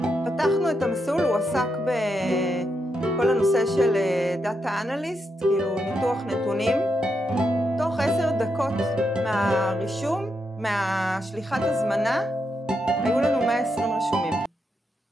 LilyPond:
\new Staff \with { instrumentName = "Nylon-string guitar" } { \time 4/4 \key e \minor \tempo 4 = 83 << { <e'' g''>8 <g' b'>8 <a' c''>8 <b' d''>8 <b' dis''>4 <fis' b'>4 | <fis' a'>16 <e' g'>16 <g' b'>8 <e' g'>2~ <e' g'>16 <g' b'>16 <b' d''>16 <d'' fis''>16 | <e'' g''>8 <a' c''>8 <c'' e''>8 <d'' fis''>8 <e'' gis''>4 <b' e''>4 | <b' d''>16 <a' c''>16 <c'' e''>16 <b' d''>16 <a' c''>2~ <a' c''>8 r8 |
\key a \minor <c'' e''>4. <f'' a''>16 <d'' f''>16 <e'' g''>16 <c'' e''>16 <d'' f''>8 <f'' a''>8 <g'' b''>16 <f'' a''>16 | } \\ { <e b e'>2 <dis b fis'>4 <dis b>4 | <e b e'>4 <e b>2. | <a, c' e'>2 <gis, b e'>4 <gis, b e'>4 | <a, a e'>4 <a, a e'>2. |
<c a e'>2 <d a b>2 | } >> }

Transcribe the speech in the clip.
פתחנו את המסלול, הוא עסק בכל הנושא של דאטה אה, אנליסט, כאילו ניתוח נתונים. תוך עשר דקות מהרישום, מהשליחת הזמנה, היו לנו 120 רשומים.